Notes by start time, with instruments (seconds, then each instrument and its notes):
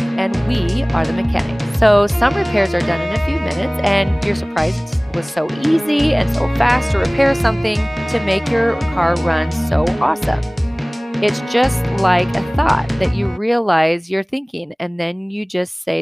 Already playing: cello A#3, violin section A#3 G#4 C#5
0.34 upright bass A#1, cello G#3, snare, closed hi-hat
0.55 snare
0.69 cello A#3, closed hi-hat
0.90 snare
1.04 upright bass C#2, snare, closed hi-hat
1.25 upright bass F1, kick
1.39 upright bass A#1, snare, closed hi-hat
1.60 snare, closed hi-hat
1.74 upright bass A#1, kick, closed hi-hat
1.96 upright bass D#2
2.09 violin section D#4 A#4 D#5, cello F4, kick, closed hi-hat
2.31 snare
2.45 snare, closed hi-hat
2.65 closed hi-hat
2.80 cello D#4, snare, closed hi-hat
3.16 upright bass D#2, kick, closed hi-hat
3.51 cello B3, closed hi-hat
3.86 closed hi-hat
4.07 kick
4.22 upright bass D#2, cello A#3, snare, closed hi-hat
4.58 upright bass A#1, open hi-hat
4.78 closed hi-hat
4.93 violin section A#3 G#4 C#5, kick, closed hi-hat
5.14 snare
5.28 closed hi-hat
5.49 snare
5.64 cello G#3, snare, closed hi-hat
5.99 upright bass A#1, cello A#3, snare, closed hi-hat
6.20 snare
6.34 cello C#4, closed hi-hat
6.56 snare
6.69 upright bass C#2, cello D#4, snare, closed hi-hat
6.90 upright bass F1, kick
7.05 upright bass A#1, cello F4, snare, closed hi-hat
7.26 snare
7.40 upright bass A#1, kick, closed hi-hat
7.60 upright bass D#2
7.75 cello D#4, violin section D#4 A#4 F#5, kick, closed hi-hat
7.97 snare
8.11 snare, closed hi-hat
8.31 closed hi-hat
8.46 cello C#4, snare, closed hi-hat
8.81 upright bass D#2, cello D#4, kick, closed hi-hat
8.92 cello C#4
9.03 cello B3
9.10 cello C#4
9.16 cello B3, closed hi-hat
9.51 cello A#3, closed hi-hat
9.72 kick
9.87 upright bass D#2, cello G#3, snare, closed hi-hat
10.22 upright bass A#1, snare, closed hi-hat
10.43 closed hi-hat
10.57 cello A#3, violin section G#4 A#4 C#5, kick, closed hi-hat
10.79 snare
10.93 closed hi-hat
11.14 snare
11.28 cello B3, snare, closed hi-hat
11.63 upright bass A#1, snare, closed hi-hat
11.85 snare
11.98 cello A#3, closed hi-hat
12.19 snare
12.34 upright bass C#2, snare, closed hi-hat
12.54 upright bass F1, kick
12.69 upright bass A#1, snare, closed hi-hat
12.89 snare, closed hi-hat
13.04 upright bass A#1, cello B3, kick, closed hi-hat
13.14 cello A#3
13.22 upright bass D#2, cello B3